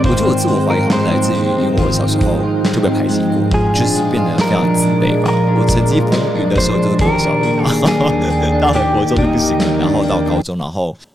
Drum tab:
HH |xxxxxxxx|xxxxxxxx|xxxxxxxx|
TB |--x---x-|--x---x-|--x---x-|
SD |--o---o-|--o---o-|--o---o-|
BD |o---oo--|o----o-o|o----o--|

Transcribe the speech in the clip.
我觉得我自我怀疑好像是来自于，因为我小时候就被排挤过，就是变得非常自卑吧。我成绩风云的时候就是国小而已，然后到了国中就不行了，然后到高中，然后